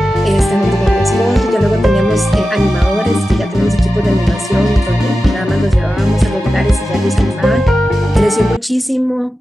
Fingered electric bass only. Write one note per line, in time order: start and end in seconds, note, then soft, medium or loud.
0.00 0.10 G1 medium
0.15 0.44 G1 medium
0.64 0.83 A#1 medium
1.00 1.10 G1 loud
1.13 1.32 G2 medium
1.61 1.80 G#1 medium
1.85 2.05 A1 loud
2.09 2.39 A1 medium
2.58 2.77 C2 medium
3.06 3.26 G2 medium
3.30 3.40 A2 medium
3.55 3.65 A#1 medium
3.67 3.76 A1 medium
3.79 3.99 A#1 medium
4.03 4.33 A#1 loud
4.52 4.72 C2 medium
4.89 4.98 A#1 medium
5.01 5.20 A#2 medium
5.49 5.69 G1 medium
5.73 5.93 G#1 medium
5.98 6.27 G#1 loud
6.46 6.66 C2 medium
6.95 7.14 G2 medium
7.18 7.28 G#2 medium
7.43 7.53 C2 medium
7.55 7.65 F#1 medium
7.67 7.87 G1 medium
7.91 8.21 G1 medium
8.40 8.57 A#1 medium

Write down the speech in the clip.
Este, junto con mi esposo, ya luego teníamos eh, animadores, que ya tenemos equipos de animación donde nada más los llevábamos a los lugares y ya ellos animaban y creció muchísimo.